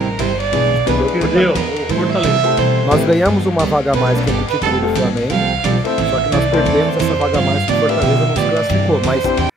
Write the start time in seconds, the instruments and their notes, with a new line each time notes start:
Already playing: upright bass A1, fiddle A#4
0.19 upright bass G1, steel-string acoustic guitar C3 G3 C4 E4 G4, fiddle C5, kick, hi-hat pedal, ride
0.40 fiddle D5, ride
0.52 upright bass B1, steel-string acoustic guitar E3 B3 D4 G#4, upright piano G#3 B3 D4 E4 G#4, kick, ride
0.86 upright bass C2, steel-string acoustic guitar E3 B3 D4 G#4, upright piano G#3 B3 D4 E4 G#4, fiddle B4, kick, hi-hat pedal, ride
1.08 ride
1.21 upright bass D2, steel-string acoustic guitar E3 B3 D4 G#4, fiddle B4, kick, ride
1.55 upright bass E2, steel-string acoustic guitar E3 B3 D4 G#4, fiddle A#4, kick, hi-hat pedal, ride
1.76 ride
1.89 upright bass A2, steel-string acoustic guitar E3 G3 C4 E4 A4, fiddle C5, kick, ride
2.10 fiddle E5
2.23 upright bass C3, steel-string acoustic guitar E3 G3 C4 E4 A4, kick, hi-hat pedal, ride
2.43 upright piano A3 E4 G4 A4 C5, ride
2.57 upright bass B2, steel-string acoustic guitar E3 G3 C4 E4 A4, fiddle C5, kick, ride
2.90 upright bass A2, steel-string acoustic guitar E3 G3 C4 E4 A4, upright piano A3 C4 E4 G4 B4, kick, hi-hat pedal, ride
3.12 ride
3.25 upright bass G2, steel-string acoustic guitar G3 B3 D4 A4, kick, ride
3.59 upright bass D2, steel-string acoustic guitar G3 B3 D4 A4, kick, hi-hat pedal, ride
3.93 upright bass B1, steel-string acoustic guitar G3 B3 D4 A4, fiddle B4, kick, ride
4.05 snare
4.15 fiddle D4, snare
4.27 upright bass G1, steel-string acoustic guitar G3 B3 D4 A4, fiddle G4, kick, hi-hat pedal, ride
4.48 fiddle B4, muted upright bass stroke, ride
4.61 upright bass F1, steel-string acoustic guitar F3 G3 C4 G4 A4, fiddle A4, kick, ride
4.82 upright piano A3 C4 F4 G4 A4
4.95 upright bass A1, steel-string acoustic guitar F3 G3 C4 G4 A4, kick, hi-hat pedal, ride
5.17 ride
5.30 upright bass C2, steel-string acoustic guitar F3 G3 C4 G4 A4, fiddle F5, kick, ride
5.64 upright bass B1, steel-string acoustic guitar F3 G3 C4 G4 A4, fiddle D5, kick, hi-hat pedal, ride
5.84 upright piano A3 C4 E4 A4 C5, fiddle E5, ride
5.98 upright bass A1, steel-string acoustic guitar E3 A3 C4 E4 A4, kick, ride
6.32 upright bass C2, steel-string acoustic guitar E3 A3 C4 E4 A4, fiddle D5, kick, hi-hat pedal, ride
6.52 upright piano A3 C4 E4 A4 C5, ride
6.65 upright bass E2, steel-string acoustic guitar E3 A3 C4 E4 A4, kick, ride
6.88 fiddle C5
6.99 upright bass F2, steel-string acoustic guitar E3 A3 C4 E4 A4, kick, hi-hat pedal, ride
7.21 ride
7.33 upright bass G2, steel-string acoustic guitar D3 F3 B3 D4 G4, fiddle F5, kick, ride
7.68 upright bass A2, steel-string acoustic guitar D3 F3 B3 D4 G4, fiddle D5, kick, hi-hat pedal, ride
7.88 upright piano B3 D4 F4 G4 B4, fiddle E5, ride
8.01 upright bass B2, steel-string acoustic guitar D3 F3 B3 D4 G4, kick, ride
8.36 upright bass A2, steel-string acoustic guitar D3 F3 B3 D4 G4, fiddle D5, kick, hi-hat pedal, ride
8.56 ride
8.69 upright bass G2, steel-string acoustic guitar C3 E3 D4 G4, kick, ride
8.91 fiddle C5
9.03 upright bass F2, steel-string acoustic guitar C3 E3 D4 G4, kick, hi-hat pedal, ride
9.24 upright piano C4 D4 E4 G4 C5, kick, ride
9.37 upright bass E2, steel-string acoustic guitar C3 E3 D4 G4, fiddle G5, kick, ride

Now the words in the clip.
A gente perdeu. Perdeu, o Fortaleza. Nós ganhamos uma vaga a mais, que é com o título do Flamengo, só que nós perdemos essa vaga a mais que o Fortaleza nos classificou, mas